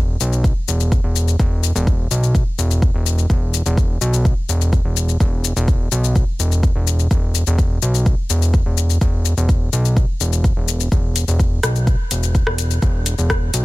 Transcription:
Already playing: E1
0.20 B1, shaker
0.33 shaker
0.44 kick, shaker
0.68 E1, shaker
0.80 shaker
0.92 kick, shaker
1.04 E1
1.16 shaker
1.28 shaker
1.40 E1, kick, shaker
1.63 shaker
1.75 E1, shaker
1.87 kick, shaker
2.11 B1, shaker
2.23 shaker
2.35 kick, shaker
2.58 E1, shaker
2.71 shaker
2.82 kick, shaker
2.94 E1
3.06 shaker
3.18 shaker
3.30 E1, kick, shaker
3.54 shaker
3.66 E1, shaker
3.77 kick, shaker
4.01 B1, shaker
4.13 shaker
4.25 kick, shaker
4.49 E1, shaker
4.61 shaker
4.73 kick, shaker
4.85 E1
4.97 shaker
5.09 shaker
5.20 E1, kick, shaker
5.44 shaker
5.56 E1, shaker
5.68 kick, shaker
5.92 B1, shaker
6.04 shaker
6.16 kick, shaker
6.39 E1, shaker
6.52 shaker
6.63 kick, shaker
6.75 E1
6.87 shaker
6.99 shaker
7.11 E1, kick, shaker
7.35 shaker
7.47 E1, shaker
7.59 kick, shaker
7.82 B1, shaker
7.94 shaker
8.06 kick, shaker
8.30 E1, shaker
8.42 shaker
8.54 kick, shaker
8.66 E1
8.77 shaker
8.90 shaker
9.01 E1, kick, shaker
9.25 shaker
9.37 E1, shaker
9.49 kick, shaker
9.73 B1, shaker
9.85 shaker
9.97 kick, shaker
10.20 E1, shaker
10.33 shaker
10.44 kick, shaker
10.56 E1
10.68 shaker
10.80 shaker
10.92 E1, kick, shaker
11.16 closed hi-hat, shaker
11.28 E1, shaker
11.40 kick, shaker
11.63 B1, cross-stick, closed hi-hat, shaker
11.76 shaker
11.87 kick, shaker
12.11 E1, closed hi-hat, shaker
12.23 shaker
12.35 kick, shaker
12.47 E1, cross-stick
12.58 closed hi-hat, shaker
12.71 shaker
12.82 E1, kick, shaker
13.06 closed hi-hat, shaker
13.18 E1, shaker
13.30 kick, cross-stick, shaker
13.54 B1, closed hi-hat, shaker

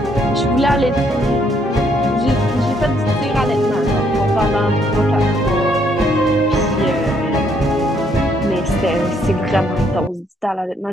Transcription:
Already playing: C#3 G#3 C#4 G#4
0.00 G4 C#5 G5, snare
0.05 A#3
0.15 C#2 C#3 G#3 F4 C#5 F5 G#5, concert bass drum, snare
0.34 C#4
0.42 C#2 C#3 C#5 F5 G#5
0.51 G#4
0.56 snare
0.68 C#2 C#3 F3 C#4 C#5 F5, concert bass drum, snare
0.86 G#4
0.94 C#2 C#3 C#5 F5 G#5, snare
1.04 C#5
1.09 G3 D#4 D#5, snare
1.21 C#2 C#3 G#3 F4 C#5 F5 G#5, concert bass drum, snare
1.40 C#4
1.49 snare
1.58 G#4 G5
1.63 A#3 G4
1.74 C#2 C#3 G#3 F4 C#5 F5 G#5, concert bass drum, snare
1.93 G#4
2.00 C#2 C#3 C#5 F5 G#5, snare
2.10 C#5
2.27 G#1 G#2 C3 D#3 G#3 D#4 C5 D#5 G#5, concert bass drum, snare, crash
2.47 G#3
2.53 G#1 G#2 G#3 F4 C5 D#5 F5 G#5
2.64 C4
2.81 G#1 G#2 G#3 D#4 G#4 C5 D#5, concert bass drum, snare
2.99 D#5
3.07 G#1 G#2 C5 D#5 G#5, snare
3.21 A#3 G4 G5, snare
3.34 G#1 G#2 D#3 C4 G#4 C5 D#5 G#5, concert bass drum, snare
3.52 G#3
3.86 G#1 G#2 A#3 G4 G#4 C5 D#5 G5 G#5, concert bass drum, snare
4.13 G#1 G#2 C5 D#5 G#5, snare
4.27 snare
4.40 G#1 G#2 C4 G#4 C5 D#5 G#5, concert bass drum, snare
4.58 G#3
4.67 G#1 G#2 C#4 A#4 C5 D#5 G#5 A#5
4.81 snare
4.92 G#1 G#2 C4 G#4 C5 D#5 G#5, concert bass drum, snare
5.20 G#1 G#2 C5 D#5 G#5, snare
5.33 D#4 C5 C6, snare
5.46 G#1 G#2 D#3 F4 C5 C#5 D#5 G#5 C#6, concert bass drum, snare
5.64 G#3
5.73 snare
5.82 C5
5.99 G#1 G#2 D#4 G#4 C5 D#5 G#5 C6, concert bass drum, snare
6.26 G#1 G#2 C5 D#5 G#5, snare
6.51 C#2 C#3 E3 G#3 C#4 D#4 C#5 D#5 E5 G#5, concert bass drum, snare
6.70 G#3
6.79 C#2 C#3 G#3 E4 C#5 E5 G#5
6.87 C#5
7.05 C#2 C#3 G#3 D#4 G#4 C#5 D#5 E5, concert bass drum, snare
7.23 C#5
7.33 C#2 C#3 C#5 E5 G#5, snare
7.41 E4
7.46 A#3 G4 G5, snare
7.58 C#2 C#3 C#4 G#4 E5 G#5, concert bass drum, snare
7.62 C#5
7.77 G#3
7.95 G#3 E4 C#5 E5
8.13 C#2 C#3 G#3 E4 G#4 C#5 E5 G#5, concert bass drum, snare
8.31 C#5
8.41 C#2 C#3 C#5 E5 G#5, snare
8.49 G3 D#4 E4 D#5
8.55 snare
8.67 G1 G2 F3 B3 D#4 B4 D5 D#5 F5, concert bass drum, snare
8.86 B3
8.96 G1 G2 B4 D5 F5
9.05 D5
9.22 G1 G2 F3 D4 B4 D5, concert bass drum, snare
9.41 D5
9.50 G1 G2 B4 D5 F5
9.59 F4
9.77 G1 G2 D3 B4 D5 F5, concert bass drum, snare
9.95 B3

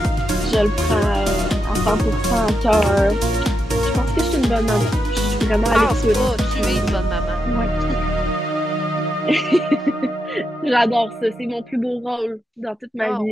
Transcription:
Already playing: D#3 D#4 F4 F#4 F5
0.05 D#4, kick, closed hi-hat, cabasa
0.17 snare, closed hi-hat, mid tom
0.29 D#1 F#3 F4 C#5, closed hi-hat, open hi-hat, ride, high conga, cabasa
0.42 snare, closed hi-hat, cabasa
0.53 D#4 C#5, kick, snare, closed hi-hat, cabasa
0.66 closed hi-hat
0.78 D#2 F#3 F4 C#5, closed hi-hat, open hi-hat, ride, cabasa
0.90 F#4, closed hi-hat, mid tom, high conga, cabasa
1.02 D#4 F5, kick, closed hi-hat, cabasa
1.15 snare, closed hi-hat, high conga
1.26 D#1 F#3 F4 D#5, snare, closed hi-hat, open hi-hat, ride, cabasa
1.39 snare, closed hi-hat, cabasa
1.50 F4 D#5, kick, snare, closed hi-hat, cabasa
1.63 D#1, closed hi-hat
1.75 D#1 F#3 F4 F#4 D#5, closed hi-hat, mid tom, open hi-hat, ride, high conga, cabasa
1.88 A#4, closed hi-hat, cabasa
2.00 D#4 C#5, kick, closed hi-hat, open hi-hat, cabasa
2.12 closed hi-hat, mid tom, high conga
2.24 D#1 F#3 F4 C#5, closed hi-hat, open hi-hat, ride, cabasa
2.37 closed hi-hat, cabasa
2.48 D#4 A#4, kick, snare, closed hi-hat, cabasa
2.61 closed hi-hat
2.73 D#2 F#3 F4 C#5, closed hi-hat, open hi-hat, ride, high conga, cabasa
2.85 F#4, closed hi-hat, mid tom, cabasa
2.97 A#3 C#4 A#4, kick, closed hi-hat, cabasa
3.10 snare, closed hi-hat, high conga
3.21 A#1 A#2 A#3 F4 C#5, closed hi-hat, open hi-hat, ride, cabasa
3.34 closed hi-hat, cabasa
3.45 F4, kick, snare, closed hi-hat, cabasa
3.59 A#1, closed hi-hat
3.70 A#1 A#2 A#3 F4 A#4 C#5, closed hi-hat, mid tom, open hi-hat, ride, high conga, cabasa
3.83 C#5, closed hi-hat, cabasa
3.95 C#4, kick, closed hi-hat, cabasa
4.07 snare, closed hi-hat, mid tom
4.19 A#1 A#2 A#3 F4 A#4, snare, closed hi-hat, open hi-hat, ride, high conga, cabasa
4.32 snare, closed hi-hat, cabasa
4.43 C#4 G#4, kick, snare, closed hi-hat, cabasa
4.56 snare, closed hi-hat
4.68 A#2 A#3 F4 A#4, snare, closed hi-hat, open hi-hat, ride, cabasa
4.74 snare, closed hi-hat
4.80 A#4, snare, closed hi-hat, mid tom, high conga, cabasa
4.86 snare, closed hi-hat
4.92 G#3 B3 D#4 F#4 B4, kick, closed hi-hat, cabasa
5.05 snare, closed hi-hat, high conga
5.17 G#1 G#2 G#3 F#4 B4, snare, closed hi-hat, open hi-hat, ride, cabasa
5.29 snare, closed hi-hat, cabasa
5.40 F#4 A#4, kick, snare, closed hi-hat, cabasa
5.54 G#1, closed hi-hat
5.65 G#1 G#2 G#3 F#4 G#4 B4, closed hi-hat, mid tom, open hi-hat, ride, high conga, cabasa
5.78 B4, snare, closed hi-hat, cabasa
5.89 D#4 C#5, kick, snare, closed hi-hat, cabasa
5.96 snare, closed hi-hat
6.02 snare, closed hi-hat, mid tom, high conga
6.09 snare, closed hi-hat
6.14 G#1 G#2 G#3 F#4 A#4 B4, snare, closed hi-hat, open hi-hat, ride, cabasa
6.27 kick, closed hi-hat, cabasa
6.39 B4 D#5, kick, snare, closed hi-hat, cabasa
6.51 snare, closed hi-hat
6.63 G#1 G#3 F#4 A#4 B4, open hi-hat, ride, high conga, cabasa
6.76 D#5, closed hi-hat, mid tom, cabasa
6.87 D#1 D#3 F#3 D#4 F4 D#5 F5, kick, snare

